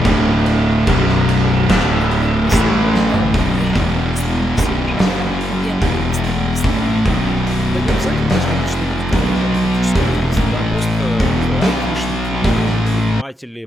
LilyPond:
<<
  \new Staff \with { instrumentName = "Distorted electric guitar" } { \clef bass \time 4/4 \key b \minor \tempo 4 = 72 <d, a, d>4 <b,, fis, b,>4 <d, a, d>4 <a, e a>4 | <b,, fis, b,>8 <e, b, e>4 <b,, fis, b,>8 <fis, cis fis>4 <e, b, e>4 | <a, e a>8 <b,, fis, b,>4 <d, a, d>8 <f, c f>4 <b, fis b>4 | <e, b, e>8 <a, e a>4 <e, b, e>8 <b, fis b>4 <a, e a>4 | }
  \new Staff \with { instrumentName = "Distorted electric guitar" } { \clef bass \time 4/4 \key b \minor <d, a, d>4 <b,, fis, b,>4 <d, a, d>4 <a, e a>4 | <b,, fis, b,>8 <e, b, e>4 <b,, fis, b,>8 <fis, cis fis>4 <e, b, e>4 | <a, e a>8 <b,, fis, b,>4 <d, a, d>8 <f, c f>4 <b, fis b>4 | <e, b, e>8 <a, e a>4 <e, b, e>8 <b, fis b>4 <a, e a>4 | }
  \new Staff \with { instrumentName = "Overdriven electric guitar" } { \clef bass \time 4/4 \key b \minor <d, a, d>4 <b,, fis, b,>4 <d, a, d>4 <a, e a>4 | r1 | r1 | r1 | }
  \new Staff \with { instrumentName = "Fingered electric bass" } { \clef bass \time 4/4 \key b \minor d,,4 b,,,4 d,,4 a,,4 | b,,,8 e,,4 b,,,8 fis,,4 e,,4 | a,,8 b,,,4 d,,8 f,,4 b,,4 | e,,8 a,,4 e,,8 b,,4 a,,4 | }
  \new DrumStaff \with { instrumentName = "Drums" } \drummode { \time 4/4 <cymc bd>8 cymc8 <cymc bd>16 sn16 cymc8 <cymc bd sn>8 cymc8 <cymc bd>8 sn16 tomfh16 | <hho bd>8 <hho bd>8 hho8 <hho bd>8 <hho sn>8 hho8 <hho bd>8 hho8 | <hho bd>8 <hho bd>8 hho8 <hho bd>8 <hho sn>8 hho8 <hho bd>16 sn16 hho8 | <hho bd>8 <hho bd>8 hho8 <hho bd>8 <hho sn>8 hho8 <hho bd>16 sn16 hho8 | }
>>